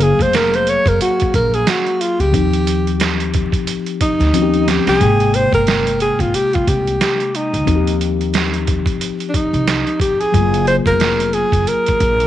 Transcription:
Already playing: F#1 F#3 A#3 G#4 F5
0.00 G#4, closed hi-hat
0.19 F1 C5, kick, closed hi-hat
0.33 A#4, snare, closed hi-hat
0.54 C5, closed hi-hat
0.67 C#5, closed hi-hat
0.86 F#1 A#4, kick, closed hi-hat
1.01 F#4, closed hi-hat
1.20 muted upright bass stroke, kick, closed hi-hat
1.34 A#1 A#4, kick, closed hi-hat
1.54 G#4, closed hi-hat
1.67 F#4, snare, closed hi-hat
1.87 closed hi-hat
2.01 F4, closed hi-hat
2.20 C#2 G4, closed hi-hat
2.32 D#2 F3 C4 D#4 G4, kick, closed hi-hat
2.53 closed hi-hat
2.67 closed hi-hat
2.87 closed hi-hat
3.00 snare, closed hi-hat
3.20 closed hi-hat
3.34 kick, closed hi-hat
3.52 kick, closed hi-hat
3.67 closed hi-hat
3.86 closed hi-hat
4.01 D#4, kick, closed hi-hat
4.20 D2, snare, closed hi-hat
4.34 D#2 F3 C4 C#4 F#4, closed hi-hat
4.42 G4
4.54 closed hi-hat
4.68 G4, snare, closed hi-hat
4.87 C2 G#4, snare, closed hi-hat
4.99 G#1 B2 G#3 A#3 G5, kick, closed hi-hat
5.06 C3
5.20 closed hi-hat
5.34 C5, closed hi-hat
5.53 G1 A#4, kick, closed hi-hat
5.67 snare, closed hi-hat
5.87 closed hi-hat
6.00 G#4, closed hi-hat
6.19 G#1 F4, kick, closed hi-hat
6.34 G4, closed hi-hat
6.53 F4, muted upright bass stroke, kick, closed hi-hat
6.67 C2 G4, kick, closed hi-hat
6.87 closed hi-hat
7.01 G4, snare, closed hi-hat
7.20 closed hi-hat
7.35 D#4, closed hi-hat
7.53 D2, closed hi-hat
7.65 D#2 F3 C4 D#4 F#4, kick, closed hi-hat
7.75 G4
7.87 closed hi-hat
8.01 closed hi-hat
8.21 closed hi-hat
8.34 snare, closed hi-hat
8.54 closed hi-hat
8.67 kick, closed hi-hat
8.86 kick, closed hi-hat
9.01 closed hi-hat
9.20 closed hi-hat
9.30 D4
9.34 D#4, kick, closed hi-hat
9.53 C2, closed hi-hat
9.67 snare, closed hi-hat
9.87 closed hi-hat
10.00 G4, kick, closed hi-hat
10.20 G#4, closed hi-hat
10.32 F#1 F#3 G#3 F4 G#4, kick, closed hi-hat
10.40 A#3
10.54 closed hi-hat
10.67 C5, closed hi-hat
10.86 F1 A#4, kick, closed hi-hat
11.00 snare, closed hi-hat
11.20 closed hi-hat
11.33 G#4, closed hi-hat
11.52 F#1, kick, closed hi-hat
11.67 A#4, closed hi-hat
11.86 muted upright bass stroke, kick, closed hi-hat
12.00 A#1, kick, closed hi-hat
12.20 closed hi-hat

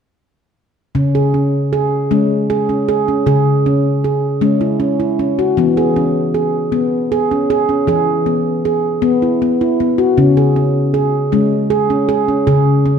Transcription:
0.95 C#3 C#4
1.15 G#4
1.34 C#4
1.73 G#4
2.11 G#3 C#4
2.50 G#4
2.69 C#4
2.89 G#4
3.08 C#4
3.26 C#3 G#4
3.66 C#4
4.04 G#4
4.41 G#3 C#4
4.61 E4
4.80 C#4
5.00 E4
5.19 C#4
5.39 F#4
5.57 E3 B3
5.77 G#4
5.96 C#4
6.34 G#4
6.72 B3
7.12 G#4
7.31 C#4
7.50 G#4
7.69 C#4
7.87 E3 G#4
8.26 B3
8.65 G#4
9.02 B3
9.22 E4
9.42 B3
9.61 E4
9.80 B3
9.98 F#4
10.18 C#3 C#4
10.37 G#4
10.56 C#4
10.94 G#4
11.32 G#3 C#4
11.70 G#4
11.90 C#4
12.09 G#4
12.28 C#4
12.47 C#3 G#4
12.86 C#4

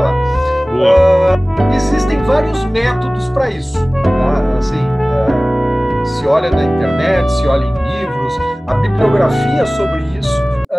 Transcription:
Already playing: C2 A3 C4 D4 E4 F#4
0.04 B4
0.34 D2 C5
0.66 A4
0.84 B4
0.96 E2
1.27 F#1 F#4
1.47 E4
1.57 G1 G3 A3 B3 D4 F#5
1.91 F#4
2.09 A4
2.19 A1
2.54 G4
2.81 B1 F#4
3.43 C#2
3.74 F1 A4
3.94 C#5
4.04 F#1 F#3 A3 C4 E4 F#4 C5
4.30 G#4
4.37 A4
4.67 C2
4.98 A4
5.27 B1 A3 B3 C#4 D#4 F#4 B4
5.90 A1
6.21 D#2 A4
6.39 F#4
6.51 E2 G3 B3 D4 E4 G4 F#5
6.83 E5
7.13 B1 D5
7.71 D5
7.76 D2 C#5
8.07 B4
8.37 E2 B4
8.68 G#1 B4
8.87 G4
8.98 A1 C#3 A3 B3 E4 G4 A4
9.31 F#5
9.61 C#2 E5
10.23 B1 D5
10.54 C#5

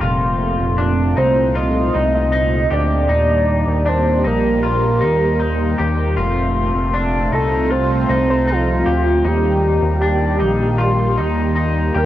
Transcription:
Already playing: A#2
0.01 F1 A3 C4 F4
0.60 F1
0.78 D4
1.17 C2 D#4 C5
1.55 F4 D#5
1.94 C2 D#4
2.15 D#5
2.32 D#4
2.71 D2 G4 D5
3.09 D#2 G3 A#3 D#4 G4
3.67 D#2
3.86 D4 C5
4.24 A#1 D#4 A#4
4.63 F4 A#4
5.01 D#2 D#4
5.40 D#4
5.78 D#2 G4
6.17 F1 A3 C4 F4
6.75 F1
6.94 D4
7.32 C2 D#4 A4
7.71 F4 C5
8.09 C2 D#4
8.30 C5
8.47 D#4 F4
8.85 D2 G4
9.24 D#2 D#3 G3 A#3 D#4 G4
9.82 D#2
10.02 D4
10.40 A#1 D#4
10.78 F4
11.18 D#2 D#4
11.56 D#4
11.94 D#2 G4 A#4

